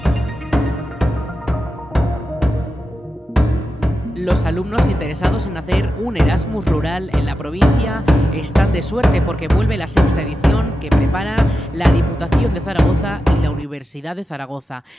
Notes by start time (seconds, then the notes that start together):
0.05 frame drum
0.53 frame drum
1.01 frame drum
1.24 frame drum
1.47 frame drum
1.95 frame drum
2.19 frame drum
2.42 frame drum
3.36 frame drum
3.60 frame drum
3.82 frame drum
4.30 frame drum
4.78 frame drum
5.01 frame drum
5.24 frame drum
5.72 frame drum
6.19 frame drum
6.44 frame drum
6.67 frame drum
6.91 frame drum
7.14 frame drum
7.62 frame drum
7.86 frame drum
8.08 frame drum
8.32 frame drum
8.55 frame drum
9.03 frame drum
9.27 frame drum
9.50 frame drum
9.74 frame drum
9.97 frame drum
10.20 frame drum
10.44 frame drum
10.68 frame drum
10.91 frame drum
11.14 frame drum
11.38 frame drum
11.85 frame drum
12.32 frame drum
12.56 frame drum
12.79 frame drum
13.26 frame drum
13.50 frame drum